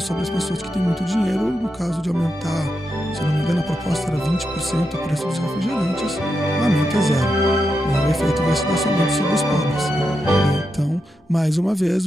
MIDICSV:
0, 0, Header, 1, 12, 480
1, 0, Start_track
1, 0, Key_signature, 1, "major"
1, 0, Tempo, 514139
1, 82, Time_signature, 4, 2, 24, 8
1, 2483, Tempo, 504202
1, 7763, Tempo, 518583
1, 11289, End_track
2, 0, Start_track
2, 0, Title_t, "Violin section"
2, 0, Program_c, 0, 48
2, 75, Note_on_c, 0, 91, 96
2, 547, Note_off_c, 0, 91, 0
2, 557, Note_on_c, 0, 90, 78
2, 1761, Note_off_c, 0, 90, 0
2, 1999, Note_on_c, 0, 86, 93
2, 2683, Note_off_c, 0, 86, 0
2, 2712, Note_on_c, 0, 93, 97
2, 2958, Note_off_c, 0, 93, 0
2, 2963, Note_on_c, 0, 91, 98
2, 3679, Note_on_c, 0, 90, 82
2, 3688, Note_off_c, 0, 91, 0
2, 3755, Note_off_c, 0, 90, 0
2, 3924, Note_on_c, 0, 88, 114
2, 4635, Note_off_c, 0, 88, 0
2, 4649, Note_on_c, 0, 86, 89
2, 4725, Note_off_c, 0, 86, 0
2, 4894, Note_on_c, 0, 84, 103
2, 5363, Note_on_c, 0, 88, 106
2, 5367, Note_off_c, 0, 84, 0
2, 5842, Note_off_c, 0, 88, 0
2, 5847, Note_on_c, 0, 86, 127
2, 6545, Note_off_c, 0, 86, 0
2, 6552, Note_on_c, 0, 93, 116
2, 6795, Note_off_c, 0, 93, 0
2, 6799, Note_on_c, 0, 91, 127
2, 7509, Note_on_c, 0, 88, 119
2, 7520, Note_off_c, 0, 91, 0
2, 7585, Note_off_c, 0, 88, 0
2, 7757, Note_on_c, 0, 83, 127
2, 8457, Note_off_c, 0, 83, 0
2, 8470, Note_on_c, 0, 86, 127
2, 8694, Note_off_c, 0, 86, 0
2, 8705, Note_on_c, 0, 86, 126
2, 9180, Note_off_c, 0, 86, 0
2, 9187, Note_on_c, 0, 90, 116
2, 9665, Note_off_c, 0, 90, 0
2, 9669, Note_on_c, 0, 91, 116
2, 9942, Note_off_c, 0, 91, 0
2, 11289, End_track
3, 0, Start_track
3, 0, Title_t, "Flute"
3, 0, Program_c, 1, 73
3, 76, Note_on_c, 1, 79, 73
3, 383, Note_off_c, 1, 79, 0
3, 570, Note_on_c, 1, 78, 63
3, 1730, Note_off_c, 1, 78, 0
3, 1984, Note_on_c, 1, 74, 76
3, 2714, Note_on_c, 1, 81, 82
3, 2729, Note_off_c, 1, 74, 0
3, 2951, Note_on_c, 1, 79, 72
3, 2966, Note_off_c, 1, 81, 0
3, 3669, Note_off_c, 1, 79, 0
3, 3674, Note_on_c, 1, 78, 90
3, 3940, Note_on_c, 1, 76, 81
3, 3954, Note_off_c, 1, 78, 0
3, 4656, Note_on_c, 1, 74, 88
3, 4671, Note_off_c, 1, 76, 0
3, 4893, Note_on_c, 1, 72, 86
3, 4908, Note_off_c, 1, 74, 0
3, 5158, Note_off_c, 1, 72, 0
3, 5374, Note_on_c, 1, 76, 98
3, 5838, Note_on_c, 1, 74, 110
3, 5853, Note_off_c, 1, 76, 0
3, 6537, Note_on_c, 1, 81, 106
3, 6552, Note_off_c, 1, 74, 0
3, 6787, Note_off_c, 1, 81, 0
3, 6794, Note_on_c, 1, 79, 107
3, 7514, Note_on_c, 1, 76, 127
3, 7528, Note_off_c, 1, 79, 0
3, 7744, Note_off_c, 1, 76, 0
3, 7750, Note_on_c, 1, 71, 111
3, 8458, Note_on_c, 1, 74, 110
3, 8472, Note_off_c, 1, 71, 0
3, 8700, Note_off_c, 1, 74, 0
3, 8706, Note_on_c, 1, 74, 97
3, 9015, Note_off_c, 1, 74, 0
3, 9175, Note_on_c, 1, 78, 110
3, 9635, Note_off_c, 1, 78, 0
3, 9656, Note_on_c, 1, 79, 99
3, 9935, Note_off_c, 1, 79, 0
3, 11289, End_track
4, 0, Start_track
4, 0, Title_t, "Viola section"
4, 0, Program_c, 2, 48
4, 76, Note_on_c, 2, 74, 70
4, 1726, Note_off_c, 2, 74, 0
4, 2956, Note_on_c, 2, 76, 87
4, 3183, Note_off_c, 2, 76, 0
4, 3191, Note_on_c, 2, 74, 68
4, 3439, Note_on_c, 2, 76, 79
4, 3440, Note_off_c, 2, 74, 0
4, 3685, Note_off_c, 2, 76, 0
4, 3692, Note_on_c, 2, 74, 81
4, 3931, Note_off_c, 2, 74, 0
4, 3936, Note_on_c, 2, 72, 92
4, 4877, Note_off_c, 2, 72, 0
4, 4893, Note_on_c, 2, 67, 84
4, 4969, Note_off_c, 2, 67, 0
4, 5128, Note_on_c, 2, 69, 77
4, 5204, Note_off_c, 2, 69, 0
4, 5372, Note_on_c, 2, 71, 81
4, 5448, Note_off_c, 2, 71, 0
4, 5614, Note_on_c, 2, 69, 88
4, 5843, Note_on_c, 2, 71, 91
4, 5844, Note_off_c, 2, 69, 0
4, 6309, Note_off_c, 2, 71, 0
4, 6319, Note_on_c, 2, 74, 101
4, 6788, Note_off_c, 2, 74, 0
4, 6795, Note_on_c, 2, 76, 120
4, 7269, Note_on_c, 2, 72, 102
4, 7277, Note_off_c, 2, 76, 0
4, 7741, Note_on_c, 2, 74, 125
4, 7757, Note_off_c, 2, 72, 0
4, 8684, Note_off_c, 2, 74, 0
4, 8694, Note_on_c, 2, 71, 114
4, 9180, Note_on_c, 2, 69, 85
4, 9184, Note_off_c, 2, 71, 0
4, 9430, Note_off_c, 2, 69, 0
4, 9669, Note_on_c, 2, 50, 104
4, 9674, Note_on_c, 2, 62, 85
4, 9941, Note_off_c, 2, 50, 0
4, 9945, Note_off_c, 2, 62, 0
4, 11289, End_track
5, 0, Start_track
5, 0, Title_t, "Cor anglais"
5, 0, Program_c, 3, 69
5, 94, Note_on_c, 3, 69, 57
5, 198, Note_off_c, 3, 69, 0
5, 328, Note_on_c, 3, 69, 51
5, 434, Note_off_c, 3, 69, 0
5, 571, Note_on_c, 3, 69, 54
5, 676, Note_off_c, 3, 69, 0
5, 804, Note_on_c, 3, 69, 52
5, 911, Note_off_c, 3, 69, 0
5, 1042, Note_on_c, 3, 69, 52
5, 1150, Note_off_c, 3, 69, 0
5, 1284, Note_on_c, 3, 69, 49
5, 1392, Note_off_c, 3, 69, 0
5, 1535, Note_on_c, 3, 69, 52
5, 1640, Note_off_c, 3, 69, 0
5, 1765, Note_on_c, 3, 69, 55
5, 1873, Note_off_c, 3, 69, 0
5, 2008, Note_on_c, 3, 71, 57
5, 2115, Note_off_c, 3, 71, 0
5, 2248, Note_on_c, 3, 71, 58
5, 2354, Note_off_c, 3, 71, 0
5, 2489, Note_on_c, 3, 71, 62
5, 2596, Note_off_c, 3, 71, 0
5, 2724, Note_on_c, 3, 71, 54
5, 2832, Note_off_c, 3, 71, 0
5, 2975, Note_on_c, 3, 71, 62
5, 3081, Note_off_c, 3, 71, 0
5, 3229, Note_on_c, 3, 71, 61
5, 3332, Note_off_c, 3, 71, 0
5, 3463, Note_on_c, 3, 71, 63
5, 3568, Note_off_c, 3, 71, 0
5, 3695, Note_on_c, 3, 71, 69
5, 3802, Note_off_c, 3, 71, 0
5, 3945, Note_on_c, 3, 72, 62
5, 4050, Note_off_c, 3, 72, 0
5, 4177, Note_on_c, 3, 72, 70
5, 4284, Note_off_c, 3, 72, 0
5, 4424, Note_on_c, 3, 72, 68
5, 4530, Note_off_c, 3, 72, 0
5, 4677, Note_on_c, 3, 72, 62
5, 4780, Note_off_c, 3, 72, 0
5, 4911, Note_on_c, 3, 72, 77
5, 5015, Note_off_c, 3, 72, 0
5, 5149, Note_on_c, 3, 72, 69
5, 5254, Note_off_c, 3, 72, 0
5, 5404, Note_on_c, 3, 72, 80
5, 5504, Note_off_c, 3, 72, 0
5, 5639, Note_on_c, 3, 72, 81
5, 5739, Note_off_c, 3, 72, 0
5, 5862, Note_on_c, 3, 71, 80
5, 5965, Note_off_c, 3, 71, 0
5, 6114, Note_on_c, 3, 71, 77
5, 6214, Note_off_c, 3, 71, 0
5, 6338, Note_on_c, 3, 71, 87
5, 6442, Note_off_c, 3, 71, 0
5, 6572, Note_on_c, 3, 71, 78
5, 6677, Note_off_c, 3, 71, 0
5, 6815, Note_on_c, 3, 72, 93
5, 6919, Note_off_c, 3, 72, 0
5, 7055, Note_on_c, 3, 72, 81
5, 7160, Note_off_c, 3, 72, 0
5, 7287, Note_on_c, 3, 72, 87
5, 7393, Note_off_c, 3, 72, 0
5, 7519, Note_on_c, 3, 72, 89
5, 7628, Note_off_c, 3, 72, 0
5, 7766, Note_on_c, 3, 71, 95
5, 7872, Note_off_c, 3, 71, 0
5, 8004, Note_on_c, 3, 71, 87
5, 8109, Note_off_c, 3, 71, 0
5, 8245, Note_on_c, 3, 71, 85
5, 8350, Note_off_c, 3, 71, 0
5, 8480, Note_on_c, 3, 71, 81
5, 8586, Note_off_c, 3, 71, 0
5, 8706, Note_on_c, 3, 72, 84
5, 8816, Note_off_c, 3, 72, 0
5, 8949, Note_on_c, 3, 72, 78
5, 9058, Note_off_c, 3, 72, 0
5, 9197, Note_on_c, 3, 72, 79
5, 9306, Note_off_c, 3, 72, 0
5, 9436, Note_on_c, 3, 72, 72
5, 9545, Note_off_c, 3, 72, 0
5, 9679, Note_on_c, 3, 74, 102
5, 9880, Note_off_c, 3, 74, 0
5, 11289, End_track
6, 0, Start_track
6, 0, Title_t, "Clarinet"
6, 0, Program_c, 4, 71
6, 85, Note_on_c, 4, 62, 54
6, 191, Note_off_c, 4, 62, 0
6, 332, Note_on_c, 4, 62, 47
6, 437, Note_off_c, 4, 62, 0
6, 572, Note_on_c, 4, 62, 48
6, 677, Note_off_c, 4, 62, 0
6, 799, Note_on_c, 4, 62, 49
6, 907, Note_off_c, 4, 62, 0
6, 1034, Note_on_c, 4, 62, 51
6, 1143, Note_off_c, 4, 62, 0
6, 1278, Note_on_c, 4, 62, 51
6, 1387, Note_off_c, 4, 62, 0
6, 1515, Note_on_c, 4, 62, 51
6, 1625, Note_off_c, 4, 62, 0
6, 1756, Note_on_c, 4, 62, 48
6, 1866, Note_off_c, 4, 62, 0
6, 1993, Note_on_c, 4, 67, 65
6, 2103, Note_off_c, 4, 67, 0
6, 2236, Note_on_c, 4, 67, 56
6, 2345, Note_off_c, 4, 67, 0
6, 2476, Note_on_c, 4, 67, 55
6, 2586, Note_off_c, 4, 67, 0
6, 2729, Note_on_c, 4, 67, 58
6, 2836, Note_off_c, 4, 67, 0
6, 2968, Note_on_c, 4, 67, 64
6, 3075, Note_off_c, 4, 67, 0
6, 3199, Note_on_c, 4, 67, 61
6, 3309, Note_off_c, 4, 67, 0
6, 3460, Note_on_c, 4, 67, 52
6, 3566, Note_off_c, 4, 67, 0
6, 3691, Note_on_c, 4, 67, 58
6, 3799, Note_off_c, 4, 67, 0
6, 3929, Note_on_c, 4, 67, 65
6, 4038, Note_off_c, 4, 67, 0
6, 4163, Note_on_c, 4, 67, 58
6, 4273, Note_off_c, 4, 67, 0
6, 4403, Note_on_c, 4, 67, 70
6, 4513, Note_off_c, 4, 67, 0
6, 4653, Note_on_c, 4, 67, 65
6, 4761, Note_off_c, 4, 67, 0
6, 4885, Note_on_c, 4, 67, 78
6, 4996, Note_off_c, 4, 67, 0
6, 5138, Note_on_c, 4, 67, 68
6, 5246, Note_off_c, 4, 67, 0
6, 5373, Note_on_c, 4, 67, 66
6, 5481, Note_off_c, 4, 67, 0
6, 5610, Note_on_c, 4, 67, 66
6, 5716, Note_off_c, 4, 67, 0
6, 5854, Note_on_c, 4, 67, 73
6, 5958, Note_off_c, 4, 67, 0
6, 6075, Note_on_c, 4, 67, 73
6, 6184, Note_off_c, 4, 67, 0
6, 6315, Note_on_c, 4, 67, 86
6, 6424, Note_off_c, 4, 67, 0
6, 6555, Note_on_c, 4, 67, 75
6, 6664, Note_off_c, 4, 67, 0
6, 6789, Note_on_c, 4, 67, 86
6, 6899, Note_off_c, 4, 67, 0
6, 7032, Note_on_c, 4, 67, 85
6, 7142, Note_off_c, 4, 67, 0
6, 7273, Note_on_c, 4, 67, 79
6, 7383, Note_off_c, 4, 67, 0
6, 7512, Note_on_c, 4, 67, 89
6, 7623, Note_off_c, 4, 67, 0
6, 7740, Note_on_c, 4, 67, 83
6, 7852, Note_off_c, 4, 67, 0
6, 7992, Note_on_c, 4, 67, 81
6, 8100, Note_off_c, 4, 67, 0
6, 8221, Note_on_c, 4, 67, 85
6, 8331, Note_off_c, 4, 67, 0
6, 8463, Note_on_c, 4, 67, 79
6, 8573, Note_off_c, 4, 67, 0
6, 8699, Note_on_c, 4, 69, 82
6, 8810, Note_off_c, 4, 69, 0
6, 8946, Note_on_c, 4, 69, 78
6, 9056, Note_off_c, 4, 69, 0
6, 9179, Note_on_c, 4, 69, 74
6, 9292, Note_off_c, 4, 69, 0
6, 9426, Note_on_c, 4, 69, 75
6, 9538, Note_off_c, 4, 69, 0
6, 9674, Note_on_c, 4, 71, 105
6, 9877, Note_off_c, 4, 71, 0
6, 11289, End_track
7, 0, Start_track
7, 0, Title_t, "French horn section"
7, 0, Program_c, 5, 60
7, 81, Note_on_c, 5, 67, 85
7, 550, Note_off_c, 5, 67, 0
7, 552, Note_on_c, 5, 66, 59
7, 1735, Note_off_c, 5, 66, 0
7, 2008, Note_on_c, 5, 62, 87
7, 2688, Note_off_c, 5, 62, 0
7, 2725, Note_on_c, 5, 69, 78
7, 2965, Note_off_c, 5, 69, 0
7, 2983, Note_on_c, 5, 67, 73
7, 3698, Note_off_c, 5, 67, 0
7, 3703, Note_on_c, 5, 66, 70
7, 3937, Note_off_c, 5, 66, 0
7, 3959, Note_on_c, 5, 64, 100
7, 4653, Note_off_c, 5, 64, 0
7, 4675, Note_on_c, 5, 62, 80
7, 4778, Note_off_c, 5, 62, 0
7, 4922, Note_on_c, 5, 60, 92
7, 5381, Note_off_c, 5, 60, 0
7, 5398, Note_on_c, 5, 64, 95
7, 5860, Note_off_c, 5, 64, 0
7, 5865, Note_on_c, 5, 62, 115
7, 6554, Note_off_c, 5, 62, 0
7, 6572, Note_on_c, 5, 69, 112
7, 6800, Note_off_c, 5, 69, 0
7, 6801, Note_on_c, 5, 67, 116
7, 7507, Note_off_c, 5, 67, 0
7, 7517, Note_on_c, 5, 64, 101
7, 7756, Note_off_c, 5, 64, 0
7, 7778, Note_on_c, 5, 59, 118
7, 8480, Note_on_c, 5, 62, 98
7, 8481, Note_off_c, 5, 59, 0
7, 8716, Note_off_c, 5, 62, 0
7, 8726, Note_on_c, 5, 62, 113
7, 9191, Note_off_c, 5, 62, 0
7, 9203, Note_on_c, 5, 66, 90
7, 9674, Note_off_c, 5, 66, 0
7, 9696, Note_on_c, 5, 55, 118
7, 9891, Note_off_c, 5, 55, 0
7, 11289, End_track
8, 0, Start_track
8, 0, Title_t, "Violin section"
8, 0, Program_c, 6, 48
8, 74, Note_on_c, 6, 57, 66
8, 75, Note_on_c, 6, 69, 64
8, 1775, Note_off_c, 6, 57, 0
8, 1776, Note_off_c, 6, 69, 0
8, 1994, Note_on_c, 6, 59, 61
8, 1996, Note_on_c, 6, 67, 60
8, 2069, Note_off_c, 6, 59, 0
8, 2239, Note_on_c, 6, 60, 67
8, 2444, Note_off_c, 6, 67, 0
8, 2470, Note_on_c, 6, 69, 60
8, 2475, Note_off_c, 6, 60, 0
8, 2478, Note_on_c, 6, 62, 62
8, 2717, Note_on_c, 6, 67, 61
8, 2718, Note_off_c, 6, 69, 0
8, 2951, Note_on_c, 6, 59, 73
8, 2962, Note_off_c, 6, 62, 0
8, 3181, Note_off_c, 6, 59, 0
8, 3193, Note_on_c, 6, 59, 72
8, 3424, Note_off_c, 6, 67, 0
8, 3433, Note_on_c, 6, 62, 76
8, 3435, Note_on_c, 6, 67, 71
8, 3436, Note_off_c, 6, 59, 0
8, 3657, Note_off_c, 6, 62, 0
8, 3669, Note_on_c, 6, 62, 75
8, 3745, Note_off_c, 6, 62, 0
8, 3900, Note_off_c, 6, 67, 0
8, 3911, Note_on_c, 6, 67, 72
8, 3915, Note_on_c, 6, 60, 70
8, 3991, Note_off_c, 6, 60, 0
8, 4162, Note_on_c, 6, 60, 72
8, 4864, Note_off_c, 6, 67, 0
8, 4882, Note_on_c, 6, 69, 73
8, 5347, Note_off_c, 6, 60, 0
8, 5364, Note_on_c, 6, 60, 82
8, 5364, Note_on_c, 6, 67, 81
8, 5370, Note_off_c, 6, 69, 0
8, 5440, Note_off_c, 6, 67, 0
8, 5608, Note_on_c, 6, 66, 89
8, 5833, Note_off_c, 6, 60, 0
8, 5841, Note_off_c, 6, 66, 0
8, 5843, Note_on_c, 6, 67, 80
8, 5847, Note_on_c, 6, 59, 84
8, 6078, Note_off_c, 6, 67, 0
8, 6089, Note_on_c, 6, 67, 90
8, 6165, Note_off_c, 6, 67, 0
8, 6313, Note_on_c, 6, 69, 78
8, 6317, Note_on_c, 6, 57, 98
8, 6320, Note_off_c, 6, 59, 0
8, 6551, Note_on_c, 6, 59, 88
8, 6558, Note_off_c, 6, 57, 0
8, 6785, Note_off_c, 6, 69, 0
8, 6788, Note_on_c, 6, 60, 91
8, 6791, Note_on_c, 6, 67, 86
8, 6794, Note_off_c, 6, 59, 0
8, 7248, Note_off_c, 6, 60, 0
8, 7259, Note_on_c, 6, 60, 87
8, 7261, Note_on_c, 6, 64, 90
8, 7275, Note_off_c, 6, 67, 0
8, 7742, Note_off_c, 6, 60, 0
8, 7742, Note_on_c, 6, 67, 107
8, 7743, Note_off_c, 6, 64, 0
8, 7747, Note_on_c, 6, 59, 98
8, 8210, Note_on_c, 6, 62, 88
8, 8228, Note_off_c, 6, 59, 0
8, 8696, Note_on_c, 6, 60, 90
8, 8700, Note_off_c, 6, 62, 0
8, 8945, Note_off_c, 6, 60, 0
8, 8948, Note_on_c, 6, 59, 98
8, 9179, Note_on_c, 6, 57, 85
8, 9181, Note_on_c, 6, 66, 83
8, 9184, Note_off_c, 6, 67, 0
8, 9191, Note_off_c, 6, 59, 0
8, 9482, Note_off_c, 6, 57, 0
8, 9483, Note_off_c, 6, 66, 0
8, 9660, Note_on_c, 6, 62, 95
8, 9665, Note_on_c, 6, 71, 98
8, 9937, Note_off_c, 6, 62, 0
8, 9939, Note_off_c, 6, 71, 0
8, 11289, End_track
9, 0, Start_track
9, 0, Title_t, "Bassoon"
9, 0, Program_c, 7, 70
9, 87, Note_on_c, 7, 57, 57
9, 194, Note_off_c, 7, 57, 0
9, 311, Note_on_c, 7, 57, 45
9, 421, Note_off_c, 7, 57, 0
9, 565, Note_on_c, 7, 57, 50
9, 672, Note_off_c, 7, 57, 0
9, 800, Note_on_c, 7, 57, 52
9, 907, Note_off_c, 7, 57, 0
9, 1044, Note_on_c, 7, 57, 52
9, 1151, Note_off_c, 7, 57, 0
9, 1274, Note_on_c, 7, 57, 54
9, 1384, Note_off_c, 7, 57, 0
9, 1524, Note_on_c, 7, 57, 52
9, 1632, Note_off_c, 7, 57, 0
9, 1763, Note_on_c, 7, 57, 59
9, 1872, Note_off_c, 7, 57, 0
9, 1997, Note_on_c, 7, 55, 63
9, 2107, Note_off_c, 7, 55, 0
9, 2243, Note_on_c, 7, 55, 61
9, 2350, Note_off_c, 7, 55, 0
9, 2480, Note_on_c, 7, 55, 53
9, 2589, Note_off_c, 7, 55, 0
9, 2714, Note_on_c, 7, 55, 63
9, 2825, Note_off_c, 7, 55, 0
9, 2959, Note_on_c, 7, 55, 57
9, 3069, Note_off_c, 7, 55, 0
9, 3197, Note_on_c, 7, 55, 56
9, 3308, Note_off_c, 7, 55, 0
9, 3441, Note_on_c, 7, 55, 58
9, 3551, Note_off_c, 7, 55, 0
9, 3687, Note_on_c, 7, 55, 65
9, 3796, Note_off_c, 7, 55, 0
9, 3931, Note_on_c, 7, 55, 73
9, 4039, Note_off_c, 7, 55, 0
9, 4156, Note_on_c, 7, 55, 60
9, 4268, Note_off_c, 7, 55, 0
9, 4406, Note_on_c, 7, 55, 67
9, 4516, Note_off_c, 7, 55, 0
9, 4649, Note_on_c, 7, 55, 76
9, 4758, Note_off_c, 7, 55, 0
9, 4883, Note_on_c, 7, 55, 67
9, 4994, Note_off_c, 7, 55, 0
9, 5119, Note_on_c, 7, 55, 67
9, 5231, Note_off_c, 7, 55, 0
9, 5359, Note_on_c, 7, 55, 67
9, 5470, Note_off_c, 7, 55, 0
9, 5591, Note_on_c, 7, 55, 72
9, 5702, Note_off_c, 7, 55, 0
9, 5827, Note_on_c, 7, 55, 91
9, 5938, Note_off_c, 7, 55, 0
9, 6069, Note_on_c, 7, 55, 76
9, 6179, Note_off_c, 7, 55, 0
9, 6306, Note_on_c, 7, 55, 86
9, 6417, Note_off_c, 7, 55, 0
9, 6556, Note_on_c, 7, 55, 94
9, 6664, Note_off_c, 7, 55, 0
9, 6797, Note_on_c, 7, 55, 76
9, 6905, Note_off_c, 7, 55, 0
9, 7035, Note_on_c, 7, 55, 82
9, 7144, Note_off_c, 7, 55, 0
9, 7265, Note_on_c, 7, 55, 86
9, 7377, Note_off_c, 7, 55, 0
9, 7509, Note_on_c, 7, 55, 88
9, 7620, Note_off_c, 7, 55, 0
9, 7758, Note_on_c, 7, 55, 94
9, 7865, Note_off_c, 7, 55, 0
9, 7993, Note_on_c, 7, 55, 79
9, 8101, Note_off_c, 7, 55, 0
9, 8235, Note_on_c, 7, 55, 85
9, 8343, Note_off_c, 7, 55, 0
9, 8466, Note_on_c, 7, 55, 84
9, 8576, Note_off_c, 7, 55, 0
9, 8708, Note_on_c, 7, 54, 78
9, 8817, Note_off_c, 7, 54, 0
9, 8943, Note_on_c, 7, 54, 73
9, 9053, Note_off_c, 7, 54, 0
9, 9196, Note_on_c, 7, 54, 70
9, 9304, Note_off_c, 7, 54, 0
9, 9431, Note_on_c, 7, 54, 80
9, 9541, Note_off_c, 7, 54, 0
9, 9694, Note_on_c, 7, 55, 100
9, 9890, Note_off_c, 7, 55, 0
9, 11289, End_track
10, 0, Start_track
10, 0, Title_t, "Cello section"
10, 0, Program_c, 8, 48
10, 83, Note_on_c, 8, 55, 83
10, 551, Note_off_c, 8, 55, 0
10, 556, Note_on_c, 8, 54, 59
10, 1760, Note_off_c, 8, 54, 0
10, 2001, Note_on_c, 8, 50, 77
10, 2684, Note_off_c, 8, 50, 0
10, 2720, Note_on_c, 8, 57, 78
10, 2957, Note_off_c, 8, 57, 0
10, 2965, Note_on_c, 8, 55, 75
10, 3674, Note_off_c, 8, 55, 0
10, 3684, Note_on_c, 8, 54, 81
10, 3760, Note_off_c, 8, 54, 0
10, 3928, Note_on_c, 8, 52, 84
10, 4637, Note_off_c, 8, 52, 0
10, 4659, Note_on_c, 8, 50, 82
10, 4891, Note_off_c, 8, 50, 0
10, 4895, Note_on_c, 8, 48, 86
10, 5376, Note_off_c, 8, 48, 0
10, 5380, Note_on_c, 8, 52, 95
10, 5849, Note_on_c, 8, 50, 104
10, 5851, Note_off_c, 8, 52, 0
10, 6546, Note_off_c, 8, 50, 0
10, 6559, Note_on_c, 8, 57, 105
10, 6793, Note_on_c, 8, 55, 96
10, 6798, Note_off_c, 8, 57, 0
10, 7503, Note_off_c, 8, 55, 0
10, 7512, Note_on_c, 8, 52, 108
10, 7752, Note_on_c, 8, 47, 107
10, 7753, Note_off_c, 8, 52, 0
10, 8464, Note_on_c, 8, 50, 102
10, 8469, Note_off_c, 8, 47, 0
10, 8687, Note_off_c, 8, 50, 0
10, 8698, Note_on_c, 8, 50, 99
10, 9177, Note_off_c, 8, 50, 0
10, 9186, Note_on_c, 8, 54, 96
10, 9675, Note_off_c, 8, 54, 0
10, 9679, Note_on_c, 8, 55, 105
10, 9947, Note_off_c, 8, 55, 0
10, 11289, End_track
11, 0, Start_track
11, 0, Title_t, "Timpani"
11, 0, Program_c, 10, 47
11, 69, Note_on_c, 10, 50, 74
11, 756, Note_off_c, 10, 50, 0
11, 5847, Note_on_c, 10, 43, 100
11, 6521, Note_off_c, 10, 43, 0
11, 8698, Note_on_c, 10, 50, 45
11, 8765, Note_off_c, 10, 50, 0
11, 8919, Note_on_c, 10, 50, 54
11, 8977, Note_off_c, 10, 50, 0
11, 8988, Note_on_c, 10, 50, 60
11, 9050, Note_off_c, 10, 50, 0
11, 9061, Note_on_c, 10, 50, 66
11, 9116, Note_off_c, 10, 50, 0
11, 9127, Note_on_c, 10, 50, 72
11, 9182, Note_off_c, 10, 50, 0
11, 9193, Note_on_c, 10, 50, 86
11, 9248, Note_off_c, 10, 50, 0
11, 9259, Note_on_c, 10, 50, 81
11, 9320, Note_off_c, 10, 50, 0
11, 9331, Note_on_c, 10, 50, 111
11, 9394, Note_off_c, 10, 50, 0
11, 9405, Note_on_c, 10, 50, 114
11, 9461, Note_off_c, 10, 50, 0
11, 9472, Note_on_c, 10, 50, 102
11, 9531, Note_off_c, 10, 50, 0
11, 9543, Note_on_c, 10, 50, 96
11, 9621, Note_off_c, 10, 50, 0
11, 9651, Note_on_c, 10, 43, 118
11, 9887, Note_off_c, 10, 43, 0
11, 11289, End_track
12, 0, Start_track
12, 0, Title_t, "Double bass section"
12, 0, Program_c, 11, 48
12, 78, Note_on_c, 11, 38, 61
12, 549, Note_off_c, 11, 38, 0
12, 557, Note_on_c, 11, 33, 57
12, 1028, Note_off_c, 11, 33, 0
12, 1033, Note_on_c, 11, 30, 62
12, 1508, Note_off_c, 11, 30, 0
12, 1514, Note_on_c, 11, 35, 58
12, 1990, Note_off_c, 11, 35, 0
12, 1992, Note_on_c, 11, 31, 73
12, 3403, Note_off_c, 11, 31, 0
12, 3452, Note_on_c, 11, 35, 66
12, 3923, Note_off_c, 11, 35, 0
12, 3924, Note_on_c, 11, 36, 77
12, 5842, Note_on_c, 11, 43, 87
12, 5846, Note_off_c, 11, 36, 0
12, 6309, Note_off_c, 11, 43, 0
12, 6314, Note_on_c, 11, 42, 85
12, 6795, Note_off_c, 11, 42, 0
12, 6795, Note_on_c, 11, 40, 95
12, 7268, Note_on_c, 11, 36, 95
12, 7277, Note_off_c, 11, 40, 0
12, 7751, Note_on_c, 11, 38, 95
12, 7757, Note_off_c, 11, 36, 0
12, 8685, Note_off_c, 11, 38, 0
12, 8696, Note_on_c, 11, 38, 107
12, 9465, Note_off_c, 11, 38, 0
12, 9670, Note_on_c, 11, 31, 104
12, 9942, Note_off_c, 11, 31, 0
12, 11289, End_track
0, 0, End_of_file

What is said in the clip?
sobre as pessoas que têm muito dinheiro, no caso de aumentar, se eu não me engano, a proposta era 20% o preço dos refrigerantes, lamento, é zero. Né? O efeito vai se dar somente sobre os pobres. Né? Então, mais uma vez,